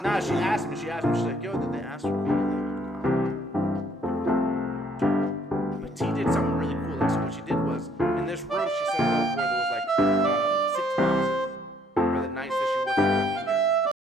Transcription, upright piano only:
X:1
M:4/4
L:1/8
Q:1/4=121
K:Dm
V:1 name="Upright piano" clef=bass
[D,,D,F,A,F] [A,,,A,,D,F,A,F]3 [B,,,B,,D,F,B,F] z [F,,,F,,D,F,B,F] z | [G,,,G,,D,G,=B,G] [D,,D,G,B,G]3 [C,,C,E,G,CG] z [G,,,G,,E,G,CG] z | [F,,F,A,CA] [C,,C,F,A,CA]3 [G,,,G,,D,G,=B,G] z [D,,D,G,B,G] z | [A,,,A,,E,A,^CA] [E,,,E,,E,A,CA]3 [A,,,A,,E,A,CA] z [E,,,E,,E,A,CA] z |
[D,,D,F,A,F] z3 [B,,,B,,D,F,B,F] z3 | [G,,,G,,D,G,=B,G] z3 [C,,C,E,G,CG] z3 | [F,,F,A,CA] z3 [G,,,G,,D,G,=B,G] z3 |]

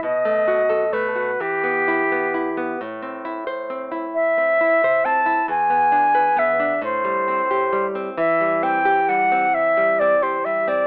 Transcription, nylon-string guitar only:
X:1
M:6/8
L:1/16
Q:3/8=44
K:Ador
V:1 name="Nylon-string guitar"
B,, A, F A A, F E, B, E B, E B, | A,, C E c C E2 C E c C E | E,, B, D B B, D A,, G, C G G, C | [K:Clyd] E, G, C G G, C2 G, C G G, C |]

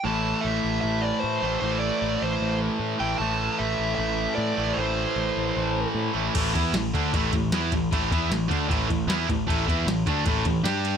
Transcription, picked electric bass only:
X:1
M:4/4
L:1/8
Q:1/4=153
K:Am
V:1 name="Picked electric bass" clef=bass
A,,,2 A,,, A,,, A,,,2 A,, A,,, | A,,,2 A,,, A,,, A,,,2 A,, A,,, | A,,,2 A,,, A,,, A,,,2 A,, A,,, | A,,,2 A,,, A,,, A,,,2 A,, A,,, |
A,,, E,, A,,, D,, A,,, A,,, E,, A,,, | A,,, E,, A,,, D,, A,,, A,,, E,, A,,, | A,,, E,, A,,, D,, A,,, A,,, G,,2 |]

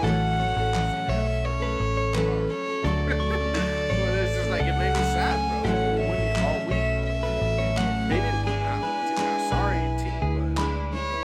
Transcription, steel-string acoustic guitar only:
X:1
M:4/4
L:1/16
Q:1/4=85
K:A
V:1 name="Steel-string acoustic guitar"
[A,,E,F,A,CA]2 [F,A,CA] [F,A,CA] [A,,E,F,A,CA]2 [F,A,CA]3 [F,A,CA]3 [A,,E,F,A,CA]2 [F,A,CA] [F,A,CA] | [D,F,A,A]2 [F,A,CA] [A,CA] [D,F,A,A]2 [F,A,CA] [A,A]2 [A,CA]2 [A,CA] [F,A,CA]2 [F,A,CA] [A,CA] | [A,,E,F,A,CA]2 [F,A,CA] [F,A,CA] [A,,E,F,A,CA]2 [F,A,CA]3 [F,A,CA]2 [F,A,CA] [A,,E,F,A,CA]2 [G,DEB] [DEB] | [G,DEB]2 [G,DEB] [DEB] [G,DEB]2 [G,DEB] [DEB]2 [DEB]3 [G,DEB]2 [G,DEB] [DEB] |]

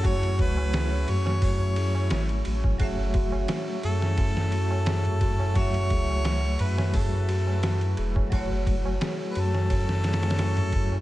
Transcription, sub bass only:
X:1
M:4/4
L:1/8
Q:"Swing 16ths" 1/4=87
K:F#m
V:1 name="Sub bass" clef=bass
F,, C,,2 F,,3 G,,, A,,, | F,,,2 z F,,4- F,,- | F,, C,,2 F,,4 E,,, | F,,,2 z F,,4- F,, |]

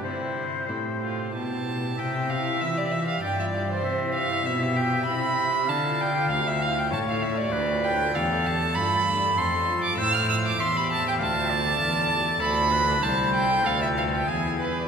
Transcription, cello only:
X:1
M:3/4
L:1/8
Q:1/4=97
K:C
V:1 name="Cello" clef=bass
C,2 A,,2 B,,2 | C,2 E,2 G,,2 | C,2 B,,2 C,2 | D,2 D,,2 A,,2 |
D,,2 E,,2 G,,2 | [K:Ddor] F,,2 A,,2 E,,2 | D,,2 E,,2 D,,2 | C,,2 D,,2 E,,2 |]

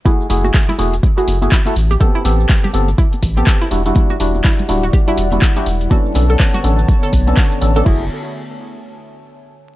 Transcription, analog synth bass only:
X:1
M:4/4
L:1/8
Q:"Swing 16ths" 1/4=123
K:F#phr
V:1 name="Analog synth bass" clef=bass
z F,,, z E,,, z F,,, z A,,, | z A,,, z G,,, z A,,, z E,,, | z E,,, z D,,, z E,,, z E,,, | z B,,, z A,,, z B,,, z A,,, |
F,,, z6 z |]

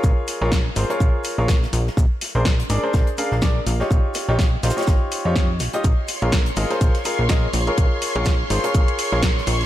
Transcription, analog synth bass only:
X:1
M:4/4
L:1/16
Q:"Swing 16ths" 1/4=124
K:Bbdor
V:1 name="Analog synth bass" clef=bass
B,,, z2 B,,,2 z A,,, z B,,, z2 B,,,2 z B,,, z | B,,, z2 B,,,2 z A,,, z B,,, z2 B,,,2 z B,,, z | B,,, z2 B,,,2 z B,,, z B,,, z2 F,,3 B,,, z | B,,, z2 B,,,2 z A,,, z B,,, z2 B,,,2 z B,,, z |
B,,, z2 B,,,2 z A,,, z B,,, z2 B,,,2 z B,,, z |]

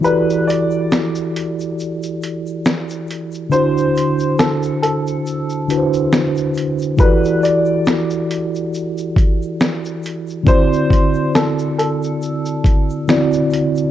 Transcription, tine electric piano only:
X:1
M:4/4
L:1/8
Q:"Swing 16ths" 1/4=69
K:Em
V:1 name="Tine electric piano"
[E,EFGAd]8 | [D,DEFc]4- [D,DEFc] [D,DEFBc]3 | [E,EFGAd]8 | [D,CEFd]6 [D,CEFd]2 |]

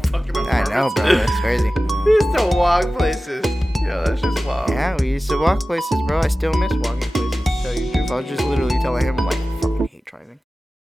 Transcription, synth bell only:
X:1
M:4/4
L:1/16
Q:"Swing 16ths" 1/4=97
K:E
V:1 name="Synth bell"
z2 c' z2 b a z b3 z c' z a z | f z2 f z2 g z a z2 b z4 | z2 c' z2 b a z3 b z3 c' z | f z2 f z2 g z a z2 b z4 |]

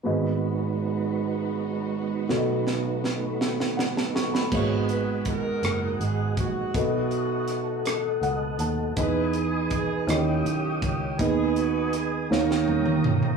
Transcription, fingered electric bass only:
X:1
M:6/8
L:1/8
Q:3/8=54
K:G#m
V:1 name="Fingered electric bass" clef=bass
z6 | z6 | G,,,3 F,,, G,,, A,,, | B,,,3 =A,,, C,, D,, |
E,,3 D,, B,,, C,, | D,,3 D,, E,,, =G,,, |]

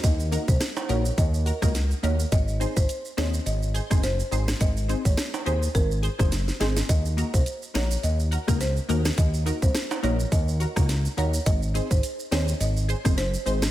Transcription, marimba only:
X:1
M:4/4
L:1/16
Q:"Swing 16ths" 1/4=105
K:Ebdor
V:1 name="Marimba"
e2 z c z2 d z e3 z3 d z | e2 z c z2 d z e3 z c3 z | e2 z d z2 c z B3 z3 A z | e2 z c z2 d z e3 z c3 z |
e2 z c z2 d z e3 z3 d z | e2 z c z2 d z e3 z c3 z |]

